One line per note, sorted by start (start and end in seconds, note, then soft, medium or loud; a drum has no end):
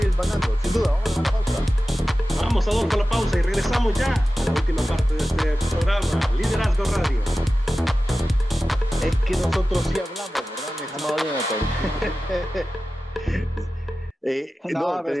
0.02 kick loud
0.02 closed hi-hat medium
0.12 closed hi-hat soft
0.23 0.30 E1 medium
0.23 open hi-hat loud
0.33 0.40 E1 medium
0.33 cross-stick soft
0.33 closed hi-hat medium
0.44 kick loud
0.44 clap loud
0.44 closed hi-hat medium
0.64 0.71 E1 medium
0.64 cross-stick soft
0.64 open hi-hat loud
0.75 0.82 E1 medium
0.75 closed hi-hat medium
0.85 kick loud
0.85 closed hi-hat medium
1.06 1.13 E1 medium
1.06 cross-stick medium
1.06 open hi-hat loud
1.16 1.23 E2 medium
1.16 closed hi-hat medium
1.26 kick loud
1.26 clap loud
1.26 closed hi-hat medium
1.47 1.54 B1 medium
1.47 cross-stick soft
1.47 open hi-hat loud
1.57 1.64 E1 medium
1.57 closed hi-hat medium
1.68 kick loud
1.68 closed hi-hat medium
1.78 cross-stick soft
1.78 closed hi-hat soft
1.88 1.96 E1 medium
1.88 open hi-hat loud
1.99 2.06 E1 medium
1.99 closed hi-hat medium
2.09 kick loud
2.09 clap loud
2.09 closed hi-hat medium
2.19 cross-stick medium
2.30 2.37 E1 loud
2.30 open hi-hat loud
2.40 2.47 E1 medium
2.40 closed hi-hat medium
2.50 kick loud
2.50 closed hi-hat medium
2.61 cross-stick soft
2.71 2.78 E1 loud
2.71 open hi-hat loud
2.81 2.89 E2 medium
2.81 closed hi-hat medium
2.92 kick loud
2.92 cross-stick soft
2.92 clap loud
2.92 closed hi-hat medium
3.13 3.20 B1 medium
3.13 open hi-hat loud
3.23 3.30 E1 medium
3.23 closed hi-hat medium
3.33 kick loud
3.33 cross-stick medium
3.33 closed hi-hat medium
3.44 closed hi-hat soft
3.54 3.61 E1 medium
3.54 open hi-hat loud
3.64 3.71 E1 medium
3.64 clap soft
3.64 closed hi-hat soft
3.75 kick loud
3.75 cross-stick soft
3.75 clap loud
3.75 closed hi-hat medium
3.95 4.02 E1 loud
3.95 open hi-hat loud
4.06 4.13 E1 medium
4.06 cross-stick soft
4.06 closed hi-hat soft
4.16 kick loud
4.16 closed hi-hat medium
4.26 closed hi-hat soft
4.37 4.44 E1 loud
4.37 open hi-hat loud
4.47 4.54 E2 medium
4.47 cross-stick medium
4.47 closed hi-hat medium
4.57 kick loud
4.57 clap loud
4.57 closed hi-hat medium
4.78 4.85 B1 medium
4.78 open hi-hat loud
4.88 4.96 E1 medium
4.88 cross-stick soft
4.88 closed hi-hat soft
4.99 kick loud
4.99 cross-stick soft
4.99 closed hi-hat medium
5.09 closed hi-hat soft
5.19 5.27 E1 medium
5.19 open hi-hat loud
5.30 5.37 E1 medium
5.30 closed hi-hat soft
5.40 kick loud
5.40 cross-stick medium
5.40 clap loud
5.40 closed hi-hat medium
5.61 5.68 E1 loud
5.61 open hi-hat loud
5.71 5.78 E1 medium
5.71 closed hi-hat medium
5.81 kick loud
5.81 cross-stick soft
5.81 closed hi-hat medium
6.02 6.09 E1 loud
6.02 open hi-hat loud
6.12 6.20 E2 medium
6.12 cross-stick soft
6.12 closed hi-hat soft
6.23 kick loud
6.23 clap loud
6.23 closed hi-hat medium
6.43 6.51 B1 medium
6.43 open hi-hat loud
6.54 6.61 E1 medium
6.54 cross-stick medium
6.54 closed hi-hat medium
6.64 kick loud
6.64 closed hi-hat medium
6.75 closed hi-hat soft
6.85 6.92 E1 medium
6.85 open hi-hat loud
6.95 7.02 E1 medium
6.95 cross-stick soft
6.95 closed hi-hat medium
7.06 kick loud
7.06 clap loud
7.06 closed hi-hat medium
7.26 7.33 E1 loud
7.26 cross-stick soft
7.26 open hi-hat medium
7.37 7.44 E1 medium
7.37 closed hi-hat medium
7.47 kick loud
7.47 closed hi-hat medium
7.68 7.75 E1 medium
7.68 cross-stick medium
7.68 open hi-hat loud
7.78 7.85 E2 medium
7.78 closed hi-hat medium
7.88 kick loud
7.88 clap loud
7.88 closed hi-hat medium
8.09 8.16 B1 medium
8.09 cross-stick soft
8.09 open hi-hat loud
8.19 8.27 E1 medium
8.19 closed hi-hat medium
8.30 kick loud
8.30 closed hi-hat medium
8.40 cross-stick soft
8.40 closed hi-hat soft
8.50 8.58 E1 medium
8.50 open hi-hat loud
8.61 8.68 E1 medium
8.61 closed hi-hat medium
8.71 kick loud
8.71 clap loud
8.71 closed hi-hat medium
8.81 cross-stick medium
8.92 8.99 E1 medium
8.92 open hi-hat medium
9.02 9.09 E1 medium
9.02 closed hi-hat medium
9.12 kick loud
9.12 closed hi-hat medium
9.23 cross-stick soft
9.33 9.40 E1 medium
9.33 open hi-hat loud
9.44 9.51 E2 medium
9.44 closed hi-hat medium
9.54 kick loud
9.54 cross-stick soft
9.54 clap loud
9.54 closed hi-hat medium
9.75 9.82 B1 medium
9.75 open hi-hat loud
9.85 9.92 E1 medium
9.85 closed hi-hat medium
9.95 cross-stick medium
9.95 closed hi-hat medium
10.06 closed hi-hat soft
10.16 open hi-hat loud
10.26 closed hi-hat medium
10.37 cross-stick soft
10.37 clap loud
10.37 closed hi-hat medium
10.47 closed hi-hat soft
10.57 open hi-hat loud
10.68 cross-stick soft
10.68 closed hi-hat medium
10.78 closed hi-hat medium
10.88 closed hi-hat soft
10.99 open hi-hat loud
11.09 cross-stick medium
11.09 closed hi-hat medium
11.19 clap loud
11.19 closed hi-hat medium
11.40 open hi-hat loud
11.50 cross-stick soft
11.50 closed hi-hat medium
11.61 13.24 E1 medium
11.61 cross-stick soft
12.02 cross-stick medium
12.44 cross-stick soft
12.75 cross-stick soft
13.16 cross-stick medium
13.26 14.11 E1 medium
13.57 cross-stick soft
13.88 cross-stick soft